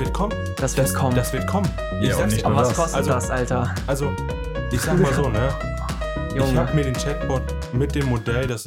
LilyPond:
<<
  \new Staff \with { instrumentName = "Grand piano" } { \time 4/4 \key fis \mixolydian \tempo 4 = 113 ais'8 cis''4 cis''8 dis''8 e''8. dis''8. | cis''8 b'8 cis''8 ais'8 cis''4 r8 ais'8 | b'8 cis''4 cis''8 dis''8 e''8. dis''8. | cis''8 dis''8 dis''8 cis''8 b'4 gis'''8 eis'''8 | }
  \new Staff \with { instrumentName = "Synth stab" } { \time 4/4 \key fis \mixolydian <fis e' ais'>4 <fis e' ais'>4. r4. | <fis e' ais'>4 <fis e' ais'>4. r4. | <dis cis' ais'>4 <dis cis' ais'>4. r4 <eis dis' b'>8~ | <eis dis' b'>8. r16 <eis dis' b'>4. r4. | }
  \new Staff \with { instrumentName = "Synth arpeggio sound" } { \clef bass \time 4/4 \key fis \mixolydian e16 e16 e16 r16 ais16 fis'16 cis'16 e16 e16 e16 e16 e16 ais16 fis'16 r16 ais''16 | e16 e16 e16 r16 ais16 fis'16 cis'16 e16 e16 e16 e16 e16 ais16 fis'16 r16 ais''16 | dis16 dis16 dis16 r16 b16 ais'16 cis'16 dis16 dis16 dis16 dis16 dis16 b16 ais'16 r16 b''16 | dis16 dis16 dis16 r16 b16 eis'16 cis'16 dis16 dis16 dis16 dis16 dis16 b16 eis'16 r16 b''16 | }
  \new Staff \with { instrumentName = "FM bass" } { \clef bass \time 4/4 \key fis \mixolydian gis,,8 fis,8 r8 fis,4 fis,4 fis,16 cis,16~ | cis,8 fis,8 r8 fis,4 fis,4 fis,16 cis,16~ | cis,8 b,,8 r8 b,,4 b,,4 cis,16 gis,,16~ | gis,,8 cis,8 r8 cis,4 cis,4 cis,16 gis,,16 | }
  \new DrumStaff \with { instrumentName = "Drums" } \drummode { \time 4/4 <hh bd>16 hh8 hh16 <hc hh bd sn>16 hh8 hh16 <hh bd>16 <hc hh>8 hh16 <hc hh bd sn>16 hh8 hh16 | <hh bd>16 hh8 hh16 <hc hh bd sn>16 hh8 hh16 <hh bd>16 <hc hh>8 hh16 <hc hh bd sn>16 hh8 hh16 | <hh bd>16 hh8 hh16 <hc hh bd sn>16 hh8 hh16 <hh bd>16 <hc hh>8 hh16 <hc hh bd sn>16 hh8 hh16 | <hh bd>16 hh8 hh16 <hc hh bd sn>16 hh8 hh16 hh16 <hc hh>8 hh16 <hc hh sn>16 hh8 hh16 | }
>>